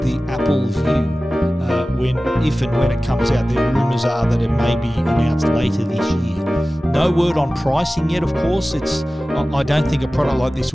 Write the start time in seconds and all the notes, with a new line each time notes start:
Already playing: D#3
0.02 A#1
0.28 G4 D5
0.38 A#3 D#4 G4 D5
0.48 G2
0.75 D#2 G4 A#4
0.85 A#3 D#4 G4 D#5
0.95 D#2
1.21 G4 D5
1.31 A#3 D#4 G4 D5
1.42 F2
1.69 C4 F4 A#4 D#5
1.88 C2
2.15 A#4 C5
2.25 C4 F4 A#4 C5
2.35 A#1 A#2
2.62 G#4 D5
2.72 A#3 F4 G#4 D5
2.82 G#1
3.09 B1 G#4 D5
3.19 A#3 F4 G#4 A#4
3.28 A#1 A#2
3.56 A#3 D#4 G4 D#5
3.75 A#2 F5 A#5
4.03 A#4 D#5
4.22 A#1 A#2
4.49 D2 G#4 D5
4.58 A#3 F4 G#4 D5
4.69 C2
4.95 E2 G#4 C5
5.05 A#3 F4 G#4 F5
5.16 D#2 D#3
5.42 A#3 D#4 G4 D5
5.63 G2
5.89 G4 D5
5.98 A#3 D#4 G4 A#4
6.10 F2
6.36 G2 G4 D5
6.46 A#3 D#4 G4 D5
6.56 D#2
6.83 E2 G4 F5
6.93 A#3 D#4 G4 C5
7.03 D#2 D#3
7.30 F5 A#5
7.49 A#1 G5 D6
7.78 F5 A#5
7.97 D#2 D#3
8.24 C#2 G4 C#5
8.34 A#3 D#4 G4 C#5
8.44 A#1
8.71 G4 C5
8.81 A#3 D#4 G4 C#5
8.91 D#2 D#3
9.19 G4 C5
9.28 A#3 D4 G4 D#5
9.38 D2
9.65 G4 D#5
9.76 A#3 D4 G4 A#4
9.85 C2 C3
10.12 A#1 G4 C5
10.23 A#3 E4 G4 C5
10.32 C2
10.59 F#1 G4 C5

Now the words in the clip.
the Apple View uh, when, if and when it comes out. The rumours are that it may be announced later this year. No word on pricing yet. Of course, it's. I don't think a product like this